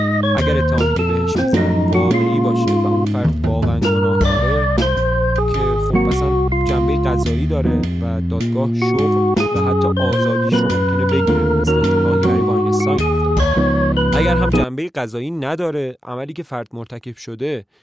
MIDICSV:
0, 0, Header, 1, 5, 480
1, 0, Start_track
1, 0, Tempo, 572519
1, 1762, Time_signature, 4, 2, 24, 8
1, 12273, End_track
2, 0, Start_track
2, 0, Title_t, "Tonewheel organ"
2, 0, Program_c, 0, 16
2, 0, Note_on_c, 0, 75, 88
2, 172, Note_off_c, 0, 75, 0
2, 193, Note_on_c, 0, 73, 107
2, 330, Note_off_c, 0, 73, 0
2, 347, Note_on_c, 0, 72, 80
2, 651, Note_off_c, 0, 72, 0
2, 674, Note_on_c, 0, 70, 99
2, 811, Note_off_c, 0, 70, 0
2, 829, Note_on_c, 0, 69, 81
2, 1132, Note_off_c, 0, 69, 0
2, 1160, Note_on_c, 0, 60, 69
2, 1294, Note_off_c, 0, 60, 0
2, 1313, Note_on_c, 0, 63, 83
2, 1615, Note_off_c, 0, 63, 0
2, 1631, Note_on_c, 0, 66, 111
2, 1769, Note_off_c, 0, 66, 0
2, 1795, Note_on_c, 0, 65, 86
2, 2552, Note_off_c, 0, 65, 0
2, 3224, Note_on_c, 0, 70, 94
2, 3550, Note_off_c, 0, 70, 0
2, 3564, Note_on_c, 0, 74, 107
2, 3995, Note_off_c, 0, 74, 0
2, 4038, Note_on_c, 0, 72, 97
2, 4511, Note_on_c, 0, 68, 86
2, 4519, Note_off_c, 0, 72, 0
2, 4949, Note_off_c, 0, 68, 0
2, 4991, Note_on_c, 0, 66, 82
2, 5429, Note_off_c, 0, 66, 0
2, 5465, Note_on_c, 0, 65, 82
2, 6060, Note_off_c, 0, 65, 0
2, 7391, Note_on_c, 0, 66, 85
2, 7830, Note_off_c, 0, 66, 0
2, 7882, Note_on_c, 0, 68, 104
2, 8316, Note_off_c, 0, 68, 0
2, 8355, Note_on_c, 0, 72, 92
2, 8483, Note_off_c, 0, 72, 0
2, 8493, Note_on_c, 0, 72, 91
2, 8794, Note_off_c, 0, 72, 0
2, 8833, Note_on_c, 0, 71, 92
2, 9318, Note_off_c, 0, 71, 0
2, 9319, Note_on_c, 0, 70, 88
2, 9754, Note_off_c, 0, 70, 0
2, 9787, Note_on_c, 0, 70, 97
2, 10260, Note_on_c, 0, 66, 89
2, 10275, Note_off_c, 0, 70, 0
2, 10723, Note_off_c, 0, 66, 0
2, 10733, Note_on_c, 0, 66, 82
2, 10876, Note_off_c, 0, 66, 0
2, 10900, Note_on_c, 0, 68, 86
2, 11229, Note_off_c, 0, 68, 0
2, 11232, Note_on_c, 0, 73, 104
2, 11669, Note_off_c, 0, 73, 0
2, 11710, Note_on_c, 0, 71, 101
2, 12147, Note_off_c, 0, 71, 0
2, 12185, Note_on_c, 0, 68, 93
2, 12273, Note_off_c, 0, 68, 0
2, 12273, End_track
3, 0, Start_track
3, 0, Title_t, "Hollow-body jazz guitar"
3, 0, Program_c, 1, 26
3, 1283, Note_on_c, 1, 53, 58
3, 1287, Note_on_c, 1, 57, 61
3, 1291, Note_on_c, 1, 63, 58
3, 1291, Note_on_c, 1, 66, 61
3, 1761, Note_off_c, 1, 57, 0
3, 1763, Note_off_c, 1, 53, 0
3, 1764, Note_on_c, 1, 56, 59
3, 1766, Note_off_c, 1, 63, 0
3, 1767, Note_off_c, 1, 66, 0
3, 1770, Note_on_c, 1, 61, 62
3, 1777, Note_on_c, 1, 65, 58
3, 2724, Note_off_c, 1, 56, 0
3, 2727, Note_off_c, 1, 61, 0
3, 2730, Note_off_c, 1, 65, 0
3, 4975, Note_on_c, 1, 54, 65
3, 4981, Note_on_c, 1, 58, 60
3, 4989, Note_on_c, 1, 60, 66
3, 5112, Note_off_c, 1, 54, 0
3, 5115, Note_off_c, 1, 58, 0
3, 5119, Note_off_c, 1, 60, 0
3, 6411, Note_on_c, 1, 53, 59
3, 6421, Note_on_c, 1, 59, 58
3, 6424, Note_on_c, 1, 63, 64
3, 6551, Note_off_c, 1, 53, 0
3, 6556, Note_off_c, 1, 59, 0
3, 6557, Note_off_c, 1, 63, 0
3, 8820, Note_on_c, 1, 54, 61
3, 8822, Note_on_c, 1, 58, 71
3, 8827, Note_on_c, 1, 60, 73
3, 8956, Note_off_c, 1, 54, 0
3, 8957, Note_off_c, 1, 58, 0
3, 8959, Note_off_c, 1, 60, 0
3, 9456, Note_on_c, 1, 50, 46
3, 9459, Note_on_c, 1, 57, 55
3, 9468, Note_on_c, 1, 60, 54
3, 9468, Note_on_c, 1, 65, 56
3, 9745, Note_off_c, 1, 50, 0
3, 9747, Note_off_c, 1, 57, 0
3, 9751, Note_off_c, 1, 60, 0
3, 9752, Note_off_c, 1, 65, 0
3, 9781, Note_on_c, 1, 51, 55
3, 9787, Note_on_c, 1, 61, 56
3, 9788, Note_on_c, 1, 58, 47
3, 9793, Note_on_c, 1, 66, 59
3, 10192, Note_off_c, 1, 51, 0
3, 10195, Note_off_c, 1, 61, 0
3, 10196, Note_off_c, 1, 58, 0
3, 10198, Note_off_c, 1, 66, 0
3, 10263, Note_on_c, 1, 54, 59
3, 10274, Note_on_c, 1, 58, 56
3, 10274, Note_on_c, 1, 60, 67
3, 10397, Note_off_c, 1, 54, 0
3, 10402, Note_off_c, 1, 58, 0
3, 10402, Note_off_c, 1, 60, 0
3, 11375, Note_on_c, 1, 53, 63
3, 11379, Note_on_c, 1, 59, 59
3, 11389, Note_on_c, 1, 63, 61
3, 12111, Note_off_c, 1, 53, 0
3, 12113, Note_off_c, 1, 59, 0
3, 12118, Note_off_c, 1, 63, 0
3, 12185, Note_on_c, 1, 53, 66
3, 12185, Note_on_c, 1, 59, 80
3, 12192, Note_on_c, 1, 63, 79
3, 12273, Note_off_c, 1, 53, 0
3, 12273, Note_off_c, 1, 59, 0
3, 12273, Note_off_c, 1, 63, 0
3, 12273, End_track
4, 0, Start_track
4, 0, Title_t, "Tonewheel organ"
4, 0, Program_c, 2, 16
4, 0, Note_on_c, 2, 44, 84
4, 305, Note_off_c, 2, 44, 0
4, 318, Note_on_c, 2, 39, 104
4, 786, Note_off_c, 2, 39, 0
4, 802, Note_on_c, 2, 41, 82
4, 1106, Note_off_c, 2, 41, 0
4, 1128, Note_on_c, 2, 41, 40
4, 1205, Note_off_c, 2, 41, 0
4, 1276, Note_on_c, 2, 42, 97
4, 1745, Note_off_c, 2, 42, 0
4, 1759, Note_on_c, 2, 46, 88
4, 2226, Note_off_c, 2, 46, 0
4, 2236, Note_on_c, 2, 44, 99
4, 2705, Note_off_c, 2, 44, 0
4, 2720, Note_on_c, 2, 39, 82
4, 3188, Note_off_c, 2, 39, 0
4, 3198, Note_on_c, 2, 43, 87
4, 3667, Note_off_c, 2, 43, 0
4, 3676, Note_on_c, 2, 36, 85
4, 4146, Note_off_c, 2, 36, 0
4, 4161, Note_on_c, 2, 34, 88
4, 4629, Note_off_c, 2, 34, 0
4, 4632, Note_on_c, 2, 32, 73
4, 5104, Note_off_c, 2, 32, 0
4, 5117, Note_on_c, 2, 36, 78
4, 5587, Note_off_c, 2, 36, 0
4, 5593, Note_on_c, 2, 37, 81
4, 6065, Note_off_c, 2, 37, 0
4, 6079, Note_on_c, 2, 39, 95
4, 6549, Note_off_c, 2, 39, 0
4, 6562, Note_on_c, 2, 41, 74
4, 7031, Note_off_c, 2, 41, 0
4, 7044, Note_on_c, 2, 46, 88
4, 7512, Note_off_c, 2, 46, 0
4, 7531, Note_on_c, 2, 44, 86
4, 7833, Note_off_c, 2, 44, 0
4, 7858, Note_on_c, 2, 44, 44
4, 7934, Note_off_c, 2, 44, 0
4, 8004, Note_on_c, 2, 42, 89
4, 8472, Note_off_c, 2, 42, 0
4, 8485, Note_on_c, 2, 46, 76
4, 8952, Note_off_c, 2, 46, 0
4, 8967, Note_on_c, 2, 42, 84
4, 9433, Note_off_c, 2, 42, 0
4, 9448, Note_on_c, 2, 39, 79
4, 9913, Note_off_c, 2, 39, 0
4, 9921, Note_on_c, 2, 42, 91
4, 10389, Note_off_c, 2, 42, 0
4, 10402, Note_on_c, 2, 44, 69
4, 10870, Note_off_c, 2, 44, 0
4, 10879, Note_on_c, 2, 39, 85
4, 11348, Note_off_c, 2, 39, 0
4, 11363, Note_on_c, 2, 37, 75
4, 11830, Note_off_c, 2, 37, 0
4, 11837, Note_on_c, 2, 35, 94
4, 12273, Note_off_c, 2, 35, 0
4, 12273, End_track
5, 0, Start_track
5, 0, Title_t, "Drums"
5, 319, Note_on_c, 9, 44, 54
5, 319, Note_on_c, 9, 51, 60
5, 403, Note_off_c, 9, 44, 0
5, 403, Note_off_c, 9, 51, 0
5, 651, Note_on_c, 9, 38, 42
5, 653, Note_on_c, 9, 51, 52
5, 735, Note_off_c, 9, 38, 0
5, 737, Note_off_c, 9, 51, 0
5, 806, Note_on_c, 9, 51, 66
5, 889, Note_off_c, 9, 51, 0
5, 1133, Note_on_c, 9, 38, 48
5, 1217, Note_off_c, 9, 38, 0
5, 1289, Note_on_c, 9, 44, 53
5, 1289, Note_on_c, 9, 51, 73
5, 1373, Note_off_c, 9, 44, 0
5, 1373, Note_off_c, 9, 51, 0
5, 1614, Note_on_c, 9, 51, 52
5, 1698, Note_off_c, 9, 51, 0
5, 1766, Note_on_c, 9, 51, 74
5, 1849, Note_off_c, 9, 51, 0
5, 2242, Note_on_c, 9, 44, 53
5, 2242, Note_on_c, 9, 51, 76
5, 2326, Note_off_c, 9, 44, 0
5, 2326, Note_off_c, 9, 51, 0
5, 2568, Note_on_c, 9, 51, 51
5, 2652, Note_off_c, 9, 51, 0
5, 2720, Note_on_c, 9, 47, 52
5, 2804, Note_off_c, 9, 47, 0
5, 2882, Note_on_c, 9, 43, 63
5, 2965, Note_off_c, 9, 43, 0
5, 3038, Note_on_c, 9, 43, 96
5, 3122, Note_off_c, 9, 43, 0
5, 3199, Note_on_c, 9, 38, 56
5, 3201, Note_on_c, 9, 44, 66
5, 3283, Note_off_c, 9, 38, 0
5, 3285, Note_off_c, 9, 44, 0
5, 3526, Note_on_c, 9, 49, 80
5, 3527, Note_on_c, 9, 36, 80
5, 3610, Note_off_c, 9, 49, 0
5, 3611, Note_off_c, 9, 36, 0
5, 4005, Note_on_c, 9, 38, 85
5, 4007, Note_on_c, 9, 51, 71
5, 4089, Note_off_c, 9, 38, 0
5, 4090, Note_off_c, 9, 51, 0
5, 4163, Note_on_c, 9, 44, 62
5, 4247, Note_off_c, 9, 44, 0
5, 4489, Note_on_c, 9, 51, 42
5, 4573, Note_off_c, 9, 51, 0
5, 4644, Note_on_c, 9, 51, 60
5, 4728, Note_off_c, 9, 51, 0
5, 5125, Note_on_c, 9, 44, 63
5, 5125, Note_on_c, 9, 51, 67
5, 5208, Note_off_c, 9, 44, 0
5, 5208, Note_off_c, 9, 51, 0
5, 5606, Note_on_c, 9, 51, 65
5, 5690, Note_off_c, 9, 51, 0
5, 6086, Note_on_c, 9, 44, 57
5, 6086, Note_on_c, 9, 51, 68
5, 6169, Note_off_c, 9, 44, 0
5, 6169, Note_off_c, 9, 51, 0
5, 6566, Note_on_c, 9, 51, 56
5, 6650, Note_off_c, 9, 51, 0
5, 7046, Note_on_c, 9, 44, 54
5, 7046, Note_on_c, 9, 51, 56
5, 7130, Note_off_c, 9, 44, 0
5, 7130, Note_off_c, 9, 51, 0
5, 7532, Note_on_c, 9, 51, 60
5, 7616, Note_off_c, 9, 51, 0
5, 7851, Note_on_c, 9, 38, 80
5, 7853, Note_on_c, 9, 51, 64
5, 7935, Note_off_c, 9, 38, 0
5, 7937, Note_off_c, 9, 51, 0
5, 8010, Note_on_c, 9, 44, 53
5, 8094, Note_off_c, 9, 44, 0
5, 8488, Note_on_c, 9, 51, 58
5, 8572, Note_off_c, 9, 51, 0
5, 8967, Note_on_c, 9, 44, 56
5, 8967, Note_on_c, 9, 51, 69
5, 9051, Note_off_c, 9, 44, 0
5, 9051, Note_off_c, 9, 51, 0
5, 9296, Note_on_c, 9, 51, 45
5, 9380, Note_off_c, 9, 51, 0
5, 9450, Note_on_c, 9, 51, 59
5, 9534, Note_off_c, 9, 51, 0
5, 9924, Note_on_c, 9, 44, 57
5, 9924, Note_on_c, 9, 51, 67
5, 10008, Note_off_c, 9, 44, 0
5, 10008, Note_off_c, 9, 51, 0
5, 10253, Note_on_c, 9, 51, 66
5, 10337, Note_off_c, 9, 51, 0
5, 10885, Note_on_c, 9, 44, 61
5, 10885, Note_on_c, 9, 51, 67
5, 10968, Note_off_c, 9, 44, 0
5, 10968, Note_off_c, 9, 51, 0
5, 11206, Note_on_c, 9, 49, 79
5, 11208, Note_on_c, 9, 36, 80
5, 11290, Note_off_c, 9, 49, 0
5, 11292, Note_off_c, 9, 36, 0
5, 11841, Note_on_c, 9, 44, 58
5, 11841, Note_on_c, 9, 51, 61
5, 11924, Note_off_c, 9, 44, 0
5, 11924, Note_off_c, 9, 51, 0
5, 12169, Note_on_c, 9, 51, 43
5, 12253, Note_off_c, 9, 51, 0
5, 12273, End_track
0, 0, End_of_file